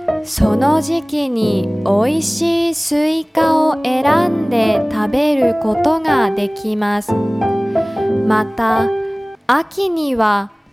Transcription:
0.09 D#4 D#5
0.42 G#2 F#3 B3 C#4 C#5
1.42 G#2 F#3 B3
3.37 C5 C#5
3.43 C#4
4.03 C#5
4.08 A2 G3 C4 D4 D5
4.63 E4 E5
4.75 D4 D5
5.42 E4 E5
5.74 F4 F5
6.08 G4 G5
7.08 A2 G3 C4 A4 A5
7.41 G4 G5
7.75 E4 E5
7.96 G4 G5
8.09 A2 G3 C4
8.69 F#5
8.76 G4 G5

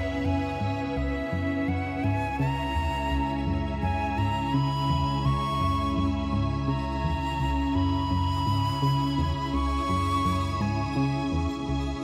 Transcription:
Already playing: C#2 F#2 C#4 B4 C#5 E5 D#6
0.24 F#2 G#5
0.60 G#2
0.96 C#2 E4 E5
1.32 F#2
1.68 F#2 F#5
2.03 G#2 G#5
2.22 G#5
2.39 C#3 A#5
2.75 E2
3.10 C#2
3.46 F#2
3.82 F#2 G#5
4.18 G#2 A#5
4.54 C#3 B5
4.89 E2
5.25 C#2 C#6
5.60 F#2
5.96 F#2
6.32 G#2
6.68 C#3 A#5 D#6
7.04 E2
7.39 C#2
7.75 F#2 B5
7.93 G#5
8.11 F#2
8.46 G#2
8.82 C#3
9.18 E2
9.53 C#2 C#6
9.89 F#2
10.25 F#2
10.60 G#2 G#5
10.96 C#3
11.32 E2
11.68 C#2

